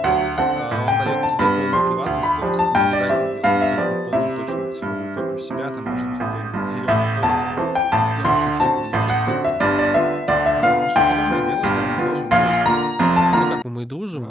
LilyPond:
<<
  \new Staff \with { instrumentName = "Upright piano" } { \time 2/4 \key g \mixolydian \tempo 4 = 88 fis''8 fis''8. g''8 a''16 | b''8 c'''8. b''8 a''16 | g''16 d''16 e''8 f''16 e''16 d''8 | e''2~ |
e''4 r4 | e''8 a''8. g''16 a''8 | c'''8 a''8. fis''8 e''16 | d''16 d''16 e''8 d''16 e''16 f''8 |
g''2 | \key bes \lydian f''8 bes''8. a''16 bes''8 | }
  \new Staff \with { instrumentName = "Upright piano" } { \clef bass \time 2/4 \key g \mixolydian <d, fis>8 <d c' a'>8 a,8 <d c' a'>8 | <g, b>8 <f d' g'>8 d,8 <f d' g'>8 | g,8 <e c' g'>8 <g, b>8 <f b g'>8 | <c e'>8 <e c' g'>8 g,8 <e c' g'>8 |
<c e'>8 <b,, b,>8 <a,, a,>8 <g,, g,>8 | <a,, a,>8 <e,, e,>8 <e c' a'>8 <a,, a,>8 | <d, d>8 <d c' fis'>8 <a,, a,>8 <d c' fis'>8 | <g,, g,>8 <d b f'>8 <d, d>8 <d b f'>8 |
<d, d>8 <d b f'>8 <g,, g,>8 <d b f'>8 | \key bes \lydian <bes,, bes,>8 <d bes f'>8 <f,, f,>8 <d bes f'>8 | }
>>